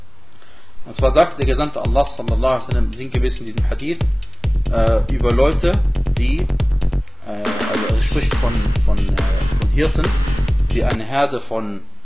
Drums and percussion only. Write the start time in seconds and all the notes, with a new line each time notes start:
0.99 kick, closed hi-hat
1.09 closed hi-hat
1.20 closed hi-hat
1.31 closed hi-hat
1.42 kick, closed hi-hat
1.53 closed hi-hat
1.63 closed hi-hat
1.74 closed hi-hat
1.85 kick, closed hi-hat
1.96 closed hi-hat
2.07 closed hi-hat
2.17 closed hi-hat
2.28 kick, closed hi-hat
2.39 closed hi-hat
2.50 closed hi-hat
2.61 closed hi-hat
2.71 kick, closed hi-hat
2.82 closed hi-hat
2.93 closed hi-hat
3.04 closed hi-hat
3.15 kick, closed hi-hat
3.25 closed hi-hat
3.36 closed hi-hat
3.47 closed hi-hat
3.58 kick, closed hi-hat
3.69 closed hi-hat
3.79 closed hi-hat
3.90 closed hi-hat
4.01 kick, closed hi-hat
4.12 closed hi-hat
4.22 closed hi-hat
4.33 closed hi-hat
4.44 kick, closed hi-hat
4.55 closed hi-hat
4.66 closed hi-hat
4.76 closed hi-hat
4.87 kick, closed hi-hat
4.98 closed hi-hat
5.09 closed hi-hat
5.20 closed hi-hat
5.30 kick, closed hi-hat
5.41 closed hi-hat
5.52 closed hi-hat
5.63 closed hi-hat
5.74 kick, closed hi-hat
5.84 closed hi-hat
5.95 closed hi-hat
6.06 closed hi-hat
6.17 kick, closed hi-hat
6.27 closed hi-hat
6.38 closed hi-hat
6.49 closed hi-hat
6.60 kick, closed hi-hat
6.71 closed hi-hat
6.81 closed hi-hat
6.92 closed hi-hat
7.46 snare
7.61 snare
7.75 snare
7.89 kick, closed hi-hat, crash
8.00 closed hi-hat
8.11 open hi-hat
8.22 closed hi-hat
8.32 kick, snare, closed hi-hat
8.43 closed hi-hat
8.54 open hi-hat
8.65 closed hi-hat
8.76 kick, closed hi-hat
8.86 closed hi-hat
8.97 open hi-hat
9.08 closed hi-hat
9.19 kick, snare, closed hi-hat
9.30 closed hi-hat
9.40 open hi-hat
9.51 closed hi-hat
9.62 kick, closed hi-hat
9.73 closed hi-hat
9.84 open hi-hat
9.94 closed hi-hat
10.05 kick, snare, closed hi-hat
10.16 closed hi-hat
10.27 open hi-hat
10.38 closed hi-hat
10.48 kick, closed hi-hat
10.59 closed hi-hat
10.70 open hi-hat
10.81 closed hi-hat
10.92 kick, snare, closed hi-hat